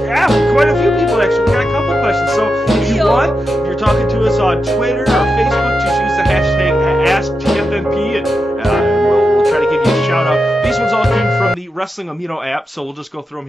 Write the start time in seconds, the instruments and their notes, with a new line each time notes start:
Already playing: fingered electric bass C#2, tonewheel organ C#4 F4 G#4 A#4, upright piano G#4 C5 C#5
0.27 fingered electric bass A#1, upright piano G#4 C5 C#5, snare, closed hi-hat
0.32 harmonica G#4
0.68 upright piano G#4 C5 C#5
0.74 harmonica F4
1.07 upright piano G#4 C5 D#5, closed hi-hat
1.12 harmonica A#4
1.47 fingered electric bass G#1, upright piano G#4 C#5 C6, kick, closed hi-hat
1.54 harmonica C#5
1.88 upright piano G#4 C5 C#5, harmonica F5
2.27 upright piano G#4 C#5 C6, closed hi-hat
2.34 harmonica C#5
2.66 fingered electric bass C2, upright piano G#4 C5 D#5, snare, closed hi-hat
3.07 upright piano G#4 C5 C#5
3.46 upright piano G#4 C5 C#5, closed hi-hat
3.86 fingered electric bass A#1, tonewheel organ C#4 F4 G#4 A#4, upright piano G#4 C5 C#5, kick, closed hi-hat
4.26 upright piano G#4 C5 C#5
4.66 upright piano G#4 C5 D#5, closed hi-hat
5.06 fingered electric bass C2, upright piano G#4 C5 D#5, snare, closed hi-hat
5.12 harmonica G#5
5.46 upright piano G#4 C5 C#5
5.51 harmonica A#4 C#5 F5
5.86 upright piano G#4 C5 C#5, closed hi-hat
5.91 harmonica G#5
6.25 fingered electric bass C#2, upright piano G#4 C5 C#5, kick, closed hi-hat
6.31 harmonica D#5
6.66 upright piano G#4 C5 D#5
6.70 harmonica A#4
7.04 upright piano G#4 C5 C#5, closed hi-hat
7.44 fingered electric bass D#2, upright piano G#4 C5 C#5, snare, closed hi-hat
7.84 upright piano G#4 C5 C#5
8.24 upright piano G#4 C5 C#5, closed hi-hat
8.64 fingered electric bass F2, tonewheel organ G#4 A#4 F5, upright piano G#4 C5 D#5, kick, closed hi-hat
8.72 harmonica D#4 F4 G#4
9.04 upright piano G#4 C5 D#5
9.44 upright piano G#4 C5 C#5, closed hi-hat
9.51 harmonica A#4
9.84 fingered electric bass C3, upright piano G#4 D#5 C6, snare, closed hi-hat
9.90 harmonica C#5
10.25 upright piano G#4 C5 C#5
10.31 harmonica D#5
10.64 upright piano G#4 C5 C#5, kick, closed hi-hat
10.70 harmonica F5
11.04 fingered electric bass A#2, upright piano G#4 C5 C#5, kick, closed hi-hat
11.11 harmonica A#4 C#5 F5
11.45 upright piano G#4 C5 C#5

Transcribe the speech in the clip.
yeah, quite a few people actually. We got a couple questions. So if you Yo. want, if you're talking to us on Twitter or Facebook, just use the hashtag AskTFNP, uh, and we'll we'll try to give you a shout out. These ones all came from the Wrestling Amino app, so we'll just go through them